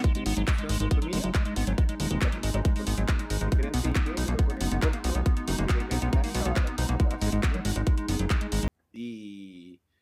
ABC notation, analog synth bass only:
X:1
M:4/4
L:1/16
Q:1/4=138
K:G#m
V:1 name="Analog synth bass" clef=bass
z2 G,,, G,,, z2 G,,, G,,, z2 F,,, F,,, z2 G,,, G,,, | z2 D,,, D,,, z2 G,,, G,,, z2 G,,, G,,, z2 G,,, G,,, | z2 B,,, B,,, z2 B,,, B,,, z2 F,,, F,,, z2 B,,, B,,, | z2 F,,, F,,, z2 B,,, B,,, z2 B,,, B,,, z2 B,,, B,,, |
z2 G,,, G,,, z2 G,,, G,,, z2 F,,, F,,, z2 G,,, G,,, |]